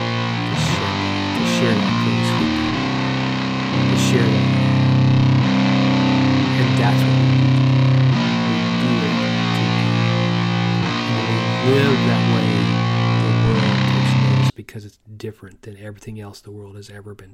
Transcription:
Already playing: A#2 F3 A#3
0.54 D#2 A#2
0.69 G2 D3 G3
1.37 A#2 F3 A#3
1.71 C2 G2
1.88 A#2 F3 A#3
2.39 D#2 A#2 D#3
2.71 C2 G2 C3
3.72 C2 G2 C3
5.41 C2 G2
5.45 C3
6.42 C2 G2 C3
8.12 A#2 F3 A#3
9.13 A#2 F3 A#3
10.82 A#2 F3
10.87 A#3
11.83 F3 A#3
11.88 A#2
13.53 C2 G2 C3

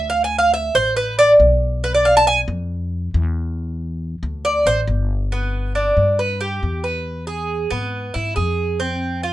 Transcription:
Already playing: D2
0.10 F5
0.24 G#5
0.39 F5
0.54 E5
0.75 A1 C5
0.96 B4
1.19 D5
1.40 B1
1.84 B4
1.94 D5
2.05 F5
2.17 A5
2.27 G#5
2.48 F2
3.14 E2
4.23 D2
4.45 D5
4.66 A1 C5
4.87 G1
5.32 B3
5.75 D4
5.97 G2
6.19 B4
6.41 G4
6.63 E2
6.84 B4
7.27 G#4
7.71 G#2 B3
8.14 G#2 E4
8.36 F2 G#4
8.80 C4
9.23 F4

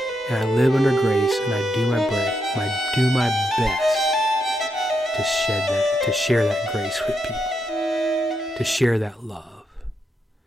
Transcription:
0.09 B4
0.40 A4
0.71 G4
1.31 B4
1.95 D#4
2.12 E5
2.27 F#5
2.44 G5
2.58 F#5
3.20 G5
3.51 A5
3.66 C6
3.81 D#5
3.97 G5
4.13 A5
4.43 G5
4.60 E5
4.74 F#5
4.90 D#5
5.05 E5
5.67 D5
6.00 C5
6.18 E5
6.33 D5
6.51 E5
6.66 F#5
6.85 E5
7.00 D#5
7.17 E5
7.33 F#5
7.52 E5
7.68 E4 D#5
8.30 F#5
8.40 E5

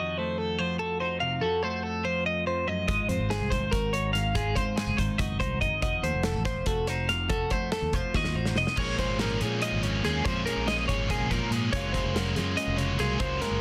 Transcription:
Already playing: D#3 D#5
0.00 F2 F#4
0.18 A3 C5
0.38 A4
0.59 F3 C5
0.79 F#4 A4
1.00 D#4 C5
1.20 C3 F5
1.41 F2 F#4 A4
1.63 A3 C5
1.83 A4
2.04 F3 C5
2.26 D#5
2.46 F2 C5
2.67 F#2 D#5
2.88 G#1 G#2 F4 D#5, kick, closed hi-hat
3.09 F2 C4 C5, closed hi-hat
3.19 G#1
3.30 G#4, snare, closed hi-hat
3.40 C2
3.50 D#3 C5, kick, closed hi-hat
3.61 G#1
3.71 G#1 F#4 A#4, kick, closed hi-hat
3.93 D#4 C#5, closed hi-hat
4.13 G#2 F5, snare, closed hi-hat
4.35 G#2 F4 G#4, kick, closed hi-hat
4.55 C4 C5, kick, closed hi-hat
4.76 G#4, snare, closed hi-hat
4.87 F#1
4.97 G#1 D#3 C5, kick, closed hi-hat
5.18 F#1 F#4 D#5, kick, snare, closed hi-hat
5.40 C2 D#4 C5, kick, closed hi-hat
5.61 F#1 G#2 D#5, kick, closed hi-hat
5.82 F1 F2 F#4 D#5, kick, closed hi-hat
6.03 D#2 A3 C5, closed hi-hat
6.14 F1
6.23 A4, snare, closed hi-hat
6.34 A1
6.45 F3 C5, kick, snare, closed hi-hat
6.56 F1
6.66 F1 F#4 A4, kick, closed hi-hat
6.87 D#4 C5, snare, closed hi-hat
7.09 C3 F5, snare, closed hi-hat
7.29 F2 F#4 A4, kick, closed hi-hat
7.50 A3 C5, kick, closed hi-hat
7.72 A4, snare, closed hi-hat
7.82 D#2
7.93 F1 F3 C5, kick, closed hi-hat
8.14 D#2 F#4 D#5, kick, snare
8.24 snare
8.35 A1 D#4 C5
8.45 snare
8.56 F1 C3 D#5, snare
8.67 snare
8.76 A#1 A#2 F3 G#3 A#3 C#4 G#4 C#5, kick, crash
8.97 F3 G#3 A#3 C#4 C5, kick, snare, closed hi-hat
9.09 G#1
9.18 A#2 F3 A#3 C#4 A#4, snare, closed hi-hat
9.39 A#2 F3 A#3 C#4 G#4, closed hi-hat
9.61 A#2 F3 G#3 A#3 C#4 D#5, closed hi-hat
9.72 G#1
9.82 F2 F3 A#3 C#4 C#5, closed hi-hat
10.04 D#2 A#2 F3 A#3 C#4 G#4, snare, closed hi-hat
10.24 F2 A#2 F3 G#3 A#3 C#4 G#4 C5, kick, closed hi-hat
10.45 F3 G#3 A#3 C#4 A#4, closed hi-hat
10.56 A#1
10.66 A#2 F3 A#3 C#4 D#5, snare, closed hi-hat
10.87 G#1 F3 A#3 C#4 G#4 C#5, kick, closed hi-hat
11.08 A#2 C3 F3 A#3 C#4 G#4, kick, closed hi-hat
11.20 A#1
11.29 A#2 F3 A#3 C#4 A#4, kick, closed hi-hat
11.50 G#2 A#2 F3 A#3 C#4 G#4, closed hi-hat
11.71 F#1 F#2 C#3 F#3 G#3 A#3 C#4 C#5, kick, closed hi-hat
11.76 F4
11.93 F#3 G#3 A#3 C#4 C5, kick, closed hi-hat
12.04 F1
12.15 C#3 F#3 A#3 C#4 A#4, snare, closed hi-hat
12.34 F#2 F#3 A#3 C#4 G#4, snare, closed hi-hat
12.39 F4
12.55 F#2 C#3 F#3 G#3 A#3 C#4 D#5, closed hi-hat
12.67 F1
12.76 C#3 F#3 A#3 C#4 C#5, closed hi-hat
12.98 C2 C#3 F#3 A#3 C#4 F4 G#4, snare, closed hi-hat
13.18 C#2 F#2 C#3 F#3 G#3 A#3 C#4 F4 C5, kick, closed hi-hat
13.39 F#3 G#3 A#3 C#4 A#4, snare, closed hi-hat
13.51 F#1

